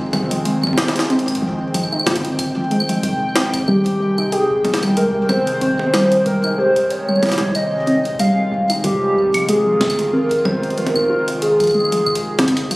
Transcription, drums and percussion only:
0.13 closed hi-hat soft
0.13 high tom medium
0.13 claves medium
0.31 closed hi-hat medium
0.45 closed hi-hat medium
0.63 kick soft
0.63 high tom soft
0.63 claves medium
0.66 kick medium
0.66 high tom soft
0.71 kick medium
0.73 kick medium
0.73 high tom medium
0.75 kick medium
0.75 snare loud
0.75 high tom medium
0.84 high tom medium
0.88 snare medium
0.88 high tom medium
0.96 snare medium
0.96 closed hi-hat medium
1.10 closed hi-hat soft
1.19 closed hi-hat soft
1.28 kick medium
1.28 closed hi-hat soft
1.28 claves soft
1.31 kick medium
1.31 closed hi-hat medium
1.37 kick medium
1.42 kick medium
1.48 kick medium
1.53 kick loud
1.74 kick loud
1.74 closed hi-hat medium
1.74 claves soft
1.83 claves soft
1.92 claves medium
1.99 claves medium
2.07 snare loud
2.07 closed hi-hat soft
2.07 high tom medium
2.16 closed hi-hat medium
2.25 closed hi-hat medium
2.39 kick loud
2.39 closed hi-hat medium
2.39 claves soft
2.71 closed hi-hat soft
2.80 claves medium
2.89 closed hi-hat soft
3.03 closed hi-hat medium
3.36 snare loud
3.36 closed hi-hat soft
3.54 kick loud
3.54 closed hi-hat medium
3.54 claves soft
3.68 claves soft
3.86 kick loud
3.86 closed hi-hat medium
4.18 claves medium
4.32 closed hi-hat medium
4.50 kick loud
4.65 closed hi-hat soft
4.65 high tom medium
4.74 snare loud
4.74 closed hi-hat medium
4.83 closed hi-hat soft
4.83 claves soft
4.97 kick loud
4.97 closed hi-hat medium
5.29 closed hi-hat soft
5.29 high tom medium
5.29 claves medium
5.47 closed hi-hat soft
5.61 kick loud
5.61 closed hi-hat medium
5.79 high tom medium
5.94 snare loud
5.94 claves soft
6.12 closed hi-hat medium
6.26 kick loud
6.26 closed hi-hat medium
6.44 claves medium
6.76 kick loud
6.76 closed hi-hat medium
6.90 closed hi-hat medium
7.09 claves soft
7.16 claves soft
7.23 snare soft
7.23 closed hi-hat soft
7.23 high tom medium
7.23 claves soft
7.26 snare medium
7.29 snare medium
7.32 snare medium
7.32 closed hi-hat medium
7.32 claves soft
7.33 snare medium
7.38 kick loud
7.38 snare loud
7.55 closed hi-hat medium
7.55 claves medium
7.87 closed hi-hat soft
8.05 kick medium
8.05 closed hi-hat soft
8.09 kick medium
8.15 kick medium
8.19 closed hi-hat medium
8.19 claves medium
8.52 kick loud
8.70 closed hi-hat soft
8.70 claves medium
8.84 closed hi-hat medium
9.16 kick medium
9.21 kick medium
9.25 kick medium
9.30 kick medium
9.34 closed hi-hat medium
9.34 claves medium
9.49 closed hi-hat medium
9.81 kick loud
9.81 snare loud
9.81 closed hi-hat soft
9.81 high tom medium
9.87 kick medium
9.87 closed hi-hat medium
9.87 claves medium
9.92 kick medium
9.99 closed hi-hat medium
10.31 kick loud
10.31 closed hi-hat medium
10.45 high tom medium
10.45 claves medium
10.63 closed hi-hat soft
10.70 closed hi-hat soft
10.78 closed hi-hat soft
10.87 closed hi-hat soft
10.87 high tom loud
10.96 kick loud
10.96 claves medium
11.28 closed hi-hat medium
11.42 closed hi-hat medium
11.60 kick loud
11.60 closed hi-hat soft
11.60 claves soft
11.64 closed hi-hat soft
11.64 claves soft
11.67 closed hi-hat soft
11.67 claves soft
11.74 claves soft
11.80 claves soft
11.85 claves soft
11.92 closed hi-hat medium
12.06 kick loud
12.06 claves medium
12.15 closed hi-hat medium
12.39 snare loud
12.39 closed hi-hat soft
12.39 high tom medium
12.48 closed hi-hat medium
12.57 closed hi-hat medium
12.71 closed hi-hat medium
12.71 claves medium

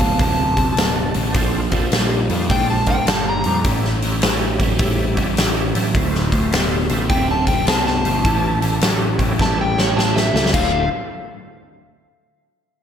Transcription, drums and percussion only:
0.19 kick loud
0.19 open hi-hat medium
0.57 kick medium
0.57 open hi-hat medium
0.77 snare loud
0.77 open hi-hat medium
1.14 open hi-hat soft
1.34 kick loud
1.34 open hi-hat medium
1.72 kick medium
1.72 open hi-hat medium
1.92 snare loud
1.92 open hi-hat medium
2.30 open hi-hat medium
2.50 kick loud
2.50 open hi-hat medium
2.86 kick medium
2.86 open hi-hat soft
3.07 snare loud
3.07 open hi-hat medium
3.44 open hi-hat medium
3.64 kick loud
3.64 open hi-hat medium
3.85 snare soft
4.02 open hi-hat medium
4.22 snare loud
4.22 open hi-hat medium
4.60 kick medium
4.60 open hi-hat medium
4.79 kick loud
4.79 open hi-hat medium
5.17 kick medium
5.17 open hi-hat medium
5.37 snare loud
5.37 open hi-hat medium
5.75 open hi-hat medium
5.95 kick loud
5.95 open hi-hat medium
6.15 snare soft
6.32 kick medium
6.32 open hi-hat medium
6.52 snare loud
6.52 open hi-hat medium
6.89 open hi-hat medium
7.10 kick loud
7.10 open hi-hat medium
7.47 kick medium
7.47 open hi-hat medium
7.67 snare loud
7.67 open hi-hat medium
7.87 snare soft
8.05 open hi-hat medium
8.25 kick loud
8.25 open hi-hat medium
8.62 open hi-hat medium
8.81 snare loud
8.81 open hi-hat medium
9.19 kick medium
9.19 open hi-hat medium
9.39 kick loud
9.39 snare medium
9.78 snare medium
9.99 snare medium
10.17 snare medium
10.36 snare medium
10.46 snare medium
10.54 kick loud
10.54 crash medium

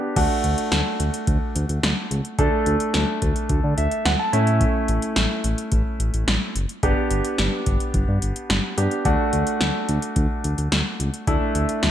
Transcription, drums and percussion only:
0.16 kick loud
0.16 closed hi-hat medium
0.16 crash medium
0.44 closed hi-hat medium
0.58 closed hi-hat medium
0.72 snare loud
0.72 closed hi-hat medium
1.00 closed hi-hat medium
1.14 closed hi-hat medium
1.27 kick medium
1.27 closed hi-hat medium
1.56 closed hi-hat medium
1.69 closed hi-hat soft
1.83 snare loud
1.83 closed hi-hat medium
2.11 closed hi-hat medium
2.25 closed hi-hat soft
2.39 kick loud
2.39 closed hi-hat medium
2.66 closed hi-hat medium
2.80 closed hi-hat medium
2.94 snare loud
2.94 closed hi-hat medium
3.22 kick medium
3.22 closed hi-hat medium
3.36 closed hi-hat medium
3.49 kick medium
3.49 closed hi-hat medium
3.78 closed hi-hat medium
3.91 closed hi-hat soft
4.05 snare loud
4.05 closed hi-hat medium
4.33 closed hi-hat medium
4.47 closed hi-hat soft
4.61 kick loud
4.61 closed hi-hat medium
4.88 closed hi-hat medium
5.02 closed hi-hat medium
5.16 snare loud
5.16 closed hi-hat medium
5.44 closed hi-hat medium
5.58 closed hi-hat medium
5.72 kick medium
5.72 closed hi-hat medium
6.00 closed hi-hat medium
6.14 closed hi-hat soft
6.28 snare loud
6.28 closed hi-hat medium
6.56 closed hi-hat medium
6.69 closed hi-hat soft
6.83 kick loud
6.83 closed hi-hat medium
7.11 closed hi-hat medium
7.25 closed hi-hat medium
7.38 snare loud
7.38 closed hi-hat medium
7.66 kick medium
7.66 closed hi-hat medium
7.80 closed hi-hat medium
7.94 kick loud
7.94 closed hi-hat medium
8.22 closed hi-hat medium
8.36 closed hi-hat soft
8.50 snare loud
8.50 closed hi-hat medium
8.78 closed hi-hat medium
8.91 closed hi-hat soft
9.05 kick loud
9.05 closed hi-hat medium
9.33 closed hi-hat medium
9.47 closed hi-hat medium
9.61 snare loud
9.61 closed hi-hat medium
9.89 closed hi-hat medium
10.02 closed hi-hat medium
10.16 kick medium
10.16 closed hi-hat medium
10.44 closed hi-hat medium
10.58 closed hi-hat medium
10.72 snare loud
10.72 closed hi-hat medium
11.00 closed hi-hat medium
11.14 closed hi-hat soft
11.27 kick loud
11.27 closed hi-hat medium
11.55 closed hi-hat medium
11.69 closed hi-hat medium
11.83 snare loud
11.83 closed hi-hat medium

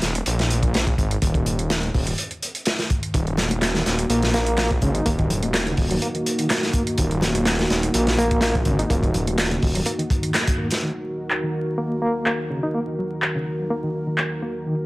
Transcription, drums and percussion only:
0.02 snare soft
0.02 closed hi-hat medium
0.15 closed hi-hat medium
0.26 closed hi-hat medium
0.26 closed hi-hat soft
0.39 snare soft
0.39 closed hi-hat soft
0.50 closed hi-hat medium
0.63 kick medium
0.63 closed hi-hat medium
0.74 snare loud
0.74 closed hi-hat soft
0.74 closed hi-hat medium
0.87 kick medium
0.87 closed hi-hat soft
0.98 kick medium
0.98 closed hi-hat medium
1.11 closed hi-hat medium
1.22 kick loud
1.22 closed hi-hat soft
1.22 closed hi-hat medium
1.34 kick loud
1.34 closed hi-hat soft
1.46 closed hi-hat medium
1.59 closed hi-hat medium
1.70 snare loud
1.70 closed hi-hat soft
1.70 closed hi-hat medium
1.83 closed hi-hat soft
1.94 kick medium
1.94 open hi-hat medium
2.07 closed hi-hat medium
2.18 closed hi-hat medium
2.31 closed hi-hat soft
2.42 closed hi-hat medium
2.55 closed hi-hat medium
2.55 closed hi-hat soft
2.65 snare loud
2.65 closed hi-hat medium
2.65 closed hi-hat soft
2.79 snare soft
2.79 closed hi-hat soft
2.90 kick medium
2.90 closed hi-hat medium
3.03 closed hi-hat medium
3.14 kick loud
3.14 closed hi-hat soft
3.14 closed hi-hat medium
3.27 closed hi-hat soft
3.37 snare medium
3.37 closed hi-hat medium
3.37 low conga medium
3.50 closed hi-hat medium
3.50 high conga medium
3.62 snare loud
3.62 clap loud
3.62 closed hi-hat soft
3.62 closed hi-hat medium
3.75 snare soft
3.75 closed hi-hat soft
3.86 snare medium
3.86 closed hi-hat medium
3.99 closed hi-hat medium
4.10 closed hi-hat soft
4.10 closed hi-hat medium
4.22 snare soft
4.22 closed hi-hat soft
4.33 snare soft
4.33 closed hi-hat medium
4.33 high conga medium
4.47 closed hi-hat medium
4.58 snare loud
4.58 clap loud
4.58 closed hi-hat soft
4.58 closed hi-hat medium
4.71 kick loud
4.71 closed hi-hat soft
4.81 kick medium
4.81 closed hi-hat medium
4.81 high conga medium
4.95 closed hi-hat medium
5.06 kick loud
5.06 closed hi-hat soft
5.06 closed hi-hat medium
5.19 kick medium
5.19 closed hi-hat soft
5.30 closed hi-hat medium
5.30 low conga medium
5.43 closed hi-hat medium
5.43 high conga medium
5.54 snare loud
5.54 clap loud
5.54 closed hi-hat medium
5.54 closed hi-hat soft
5.67 closed hi-hat soft
5.77 kick loud
5.77 open hi-hat medium
5.91 closed hi-hat medium
6.02 closed hi-hat soft
6.02 closed hi-hat medium
6.15 closed hi-hat soft
6.26 closed hi-hat medium
6.39 closed hi-hat soft
6.39 closed hi-hat medium
6.50 snare loud
6.50 clap loud
6.50 closed hi-hat soft
6.50 closed hi-hat medium
6.63 snare soft
6.63 closed hi-hat soft
6.73 kick medium
6.73 closed hi-hat medium
6.87 closed hi-hat medium
6.98 kick loud
6.98 closed hi-hat medium
7.11 closed hi-hat soft
7.21 snare soft
7.21 closed hi-hat medium
7.21 low conga medium
7.35 closed hi-hat medium
7.35 high conga medium
7.45 snare loud
7.45 clap loud
7.45 closed hi-hat soft
7.45 closed hi-hat medium
7.59 snare soft
7.59 closed hi-hat soft
7.70 snare medium
7.70 closed hi-hat medium
7.83 closed hi-hat medium
7.94 closed hi-hat soft
7.94 closed hi-hat medium
8.07 snare soft
8.07 closed hi-hat soft
8.17 closed hi-hat medium
8.17 high conga medium
8.31 kick loud
8.31 closed hi-hat medium
8.41 snare loud
8.41 clap medium
8.41 closed hi-hat medium
8.41 closed hi-hat soft
8.55 kick medium
8.55 closed hi-hat soft
8.65 kick medium
8.65 closed hi-hat medium
8.65 high conga medium
8.79 closed hi-hat medium
8.90 kick loud
8.90 closed hi-hat medium
9.03 kick medium
9.03 closed hi-hat soft
9.14 closed hi-hat medium
9.14 low conga medium
9.27 closed hi-hat medium
9.27 high conga medium
9.38 snare loud
9.38 clap loud
9.38 closed hi-hat medium
9.51 closed hi-hat soft
9.62 kick medium
9.62 open hi-hat medium
9.75 closed hi-hat medium
9.86 closed hi-hat medium
9.99 closed hi-hat soft
10.10 kick loud
10.10 closed hi-hat medium
10.23 closed hi-hat medium
10.34 snare soft
10.34 clap medium
10.34 closed hi-hat soft
10.34 closed hi-hat medium
10.47 kick medium
10.47 closed hi-hat medium
10.47 closed hi-hat soft
10.71 snare soft
10.71 closed hi-hat medium
11.30 clap medium
12.26 clap medium
13.22 clap medium
14.18 clap medium

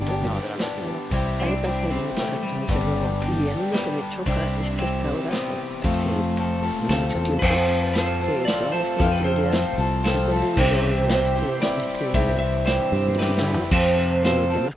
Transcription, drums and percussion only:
0.06 ride medium
0.59 snare medium
0.59 ride medium
1.11 kick loud
1.11 ride medium
1.64 ride medium
2.16 snare medium
2.16 ride medium
2.69 kick loud
2.69 ride medium
3.22 ride medium
3.74 snare medium
3.74 ride medium
4.26 kick loud
4.26 ride medium
4.79 ride medium
5.32 snare medium
5.32 ride medium
5.84 kick loud
5.84 ride medium
6.37 ride medium
6.89 snare medium
6.89 ride medium
7.42 kick loud
7.42 crash loud
7.95 snare medium
7.95 closed hi-hat medium
8.47 snare loud
8.47 closed hi-hat medium
9.00 kick loud
9.00 closed hi-hat medium
9.52 snare medium
9.52 closed hi-hat medium
10.05 snare medium
10.05 closed hi-hat medium
10.57 kick loud
10.57 crash loud
11.09 snare medium
11.09 closed hi-hat medium
11.62 snare medium
11.62 closed hi-hat medium
12.14 kick loud
12.14 closed hi-hat medium
12.67 snare medium
12.67 closed hi-hat medium
13.20 snare medium
13.37 snare medium
13.54 floor tom loud
13.71 kick loud
13.71 crash loud
14.24 snare medium
14.24 closed hi-hat medium

